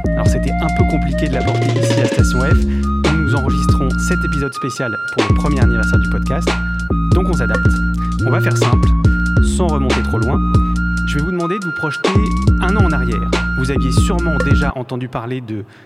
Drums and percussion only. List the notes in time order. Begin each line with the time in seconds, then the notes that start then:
0.26 kick, closed hi-hat
0.47 closed hi-hat
0.69 closed hi-hat
0.80 kick
0.90 closed hi-hat
1.12 closed hi-hat
1.19 closed hi-hat
1.26 closed hi-hat
1.33 snare, closed hi-hat
1.40 snare
1.47 snare
1.55 snare
1.62 snare, closed hi-hat
1.69 snare
1.76 snare
1.83 snare
1.90 snare
1.97 snare, closed hi-hat
2.05 snare
2.12 snare
2.19 kick, closed hi-hat, crash
2.40 closed hi-hat
2.51 kick
2.62 closed hi-hat
2.83 closed hi-hat
3.04 snare, clap, closed hi-hat
3.37 closed hi-hat
3.69 kick, closed hi-hat
3.90 closed hi-hat
4.12 closed hi-hat
4.33 closed hi-hat
4.54 closed hi-hat
4.76 closed hi-hat
5.08 closed hi-hat
5.19 snare, clap
5.30 kick
5.40 closed hi-hat
5.46 closed hi-hat
5.51 closed hi-hat
5.56 closed hi-hat
5.62 kick, closed hi-hat
5.83 closed hi-hat
5.94 kick
6.05 closed hi-hat
6.26 closed hi-hat
6.47 snare, clap, closed hi-hat
6.80 closed hi-hat
7.12 kick, closed hi-hat
7.33 closed hi-hat
7.55 cross-stick, closed hi-hat
7.65 kick
7.76 closed hi-hat
7.97 closed hi-hat
8.05 closed hi-hat
8.12 closed hi-hat
8.19 closed hi-hat
8.51 closed hi-hat
8.62 snare, clap
8.72 kick
8.83 kick, closed hi-hat
9.05 kick, closed hi-hat
9.26 closed hi-hat
9.37 kick
9.47 closed hi-hat
9.69 closed hi-hat
9.90 snare, clap, closed hi-hat
10.22 closed hi-hat
10.54 kick, closed hi-hat
10.76 closed hi-hat
10.97 closed hi-hat
11.19 closed hi-hat
11.40 closed hi-hat
11.62 closed hi-hat
11.94 closed hi-hat
12.05 snare, clap
12.15 kick
12.26 closed hi-hat
12.31 closed hi-hat
12.37 closed hi-hat
12.42 closed hi-hat
12.47 kick, closed hi-hat
12.69 closed hi-hat
12.80 kick
12.90 closed hi-hat
13.12 closed hi-hat
13.33 snare, clap, closed hi-hat
13.65 closed hi-hat
13.97 kick, closed hi-hat
14.19 closed hi-hat
14.40 cross-stick, closed hi-hat
14.51 kick
14.62 closed hi-hat